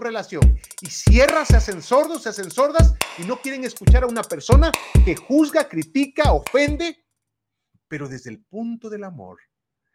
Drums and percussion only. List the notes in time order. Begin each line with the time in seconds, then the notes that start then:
0.42 kick, closed hi-hat
0.64 closed hi-hat
0.71 closed hi-hat
0.78 closed hi-hat
0.85 closed hi-hat
1.07 kick, closed hi-hat
1.28 finger snap, closed hi-hat
1.50 kick, closed hi-hat
1.72 closed hi-hat
1.93 closed hi-hat
2.04 closed hi-hat
2.15 closed hi-hat
2.36 closed hi-hat
2.43 closed hi-hat
2.51 closed hi-hat
2.58 closed hi-hat
2.79 kick, closed hi-hat
3.01 finger snap, closed hi-hat
3.22 closed hi-hat
3.44 closed hi-hat
3.66 closed hi-hat
3.76 closed hi-hat
3.87 kick, closed hi-hat
4.09 closed hi-hat
4.16 closed hi-hat
4.23 closed hi-hat
4.30 closed hi-hat
4.52 kick, closed hi-hat
4.74 finger snap, closed hi-hat
4.95 kick, closed hi-hat
5.17 closed hi-hat
5.38 closed hi-hat
5.49 closed hi-hat
5.60 closed hi-hat
5.82 closed hi-hat
6.03 closed hi-hat
6.25 kick, closed hi-hat
6.46 finger snap, closed hi-hat
6.68 kick, closed hi-hat
6.90 closed hi-hat
7.11 closed hi-hat
7.17 closed hi-hat
7.22 closed hi-hat
7.27 closed hi-hat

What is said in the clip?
relación. Y cierras, se hacen sordos, se hacen sordas y no quieren escuchar a una persona que juzga, critica, ofende, pero desde el punto del amor